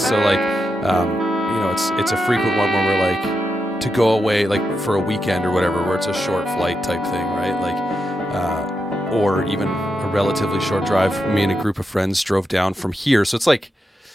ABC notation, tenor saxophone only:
X:1
M:4/4
L:1/8
Q:1/4=103
K:Ador
V:1 name="Tenor saxophone"
^C3 z E3 F | G4 z4 | [K:Glyd] z2 B, E D C B, B,- | B,6- B, z |
z A,2 A,2 B, C B, |]